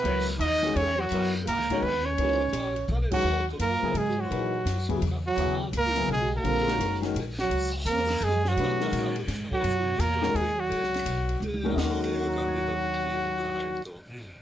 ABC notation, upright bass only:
X:1
M:3/4
L:1/8
Q:"Swing" 1/4=169
K:Ebphr
V:1 name="Upright bass" clef=bass
^C,,2 E,,2 F,,2 | ^F,,2 ^C,,2 E,,2 | ^C,,2 B,,,2 =B,,, z | E,,2 G,, z A,,2 |
B,,2 G,,2 F,,2 | E,,2 D,,2 C,,2 | B,,,2 G,,,2 B,,,2 | ^C,,2 F,,2 ^F,,2 |
=B,,2 _B,,2 A,, z | ^F,,2 _F,,2 E,,2 | ^C,,2 =B,,,2 C,,2 | E,,6- |
E,,6 |]